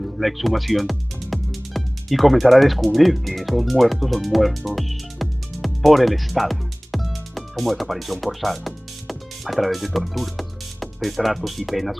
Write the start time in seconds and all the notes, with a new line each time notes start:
0.46 kick, closed hi-hat
0.57 closed hi-hat
0.68 closed hi-hat
0.79 closed hi-hat
0.89 kick, closed hi-hat
1.00 closed hi-hat
1.11 closed hi-hat
1.22 closed hi-hat
1.33 kick, closed hi-hat
1.43 closed hi-hat
1.54 closed hi-hat
1.65 closed hi-hat
1.76 kick, closed hi-hat
1.87 closed hi-hat
1.97 closed hi-hat
2.08 closed hi-hat
2.19 kick, closed hi-hat
2.30 closed hi-hat
2.41 closed hi-hat
2.51 closed hi-hat
2.62 kick, closed hi-hat
2.73 closed hi-hat
2.84 closed hi-hat
2.94 closed hi-hat
3.05 kick, closed hi-hat
3.16 closed hi-hat
3.27 closed hi-hat
3.38 closed hi-hat
3.48 kick, closed hi-hat
3.59 closed hi-hat
3.70 closed hi-hat
3.81 closed hi-hat
3.92 kick, closed hi-hat
4.02 closed hi-hat
4.13 closed hi-hat
4.24 closed hi-hat
4.35 kick, closed hi-hat
4.46 closed hi-hat
4.56 closed hi-hat
4.67 closed hi-hat
4.78 kick, closed hi-hat
4.89 closed hi-hat
4.99 closed hi-hat
5.10 closed hi-hat
5.21 kick, closed hi-hat
5.32 closed hi-hat
5.43 closed hi-hat
5.53 closed hi-hat
5.64 kick, closed hi-hat
5.75 closed hi-hat
5.86 closed hi-hat
5.97 closed hi-hat
6.07 kick, closed hi-hat
6.18 closed hi-hat
6.29 closed hi-hat
6.40 closed hi-hat
6.51 kick, closed hi-hat
6.61 closed hi-hat
6.72 closed hi-hat
6.83 closed hi-hat
6.94 kick, closed hi-hat
7.05 closed hi-hat
7.15 closed hi-hat
7.26 closed hi-hat
7.37 kick, closed hi-hat
7.48 closed hi-hat
7.59 open hi-hat
7.69 closed hi-hat
7.80 kick, closed hi-hat
7.91 closed hi-hat
8.02 open hi-hat
8.12 closed hi-hat
8.23 kick, closed hi-hat
8.34 closed hi-hat
8.45 open hi-hat
8.56 closed hi-hat
8.66 kick, closed hi-hat
8.77 closed hi-hat
8.88 open hi-hat
8.99 closed hi-hat
9.10 kick, closed hi-hat
9.20 closed hi-hat
9.31 open hi-hat
9.42 closed hi-hat
9.53 kick, closed hi-hat
9.64 closed hi-hat
9.74 open hi-hat
9.85 closed hi-hat
9.96 kick, closed hi-hat
10.07 closed hi-hat
10.17 open hi-hat
10.28 closed hi-hat
10.39 kick, closed hi-hat
10.50 closed hi-hat
10.61 open hi-hat
10.71 closed hi-hat
10.82 kick, closed hi-hat
10.93 closed hi-hat
11.04 open hi-hat
11.15 closed hi-hat
11.25 kick, closed hi-hat
11.36 closed hi-hat
11.47 open hi-hat
11.58 closed hi-hat
11.69 kick, closed hi-hat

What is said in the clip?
la exhumación y comenzar a descubrir que esos muertos son muertos por el Estado, como desaparición forzada, a través de torturas, de tratos y penas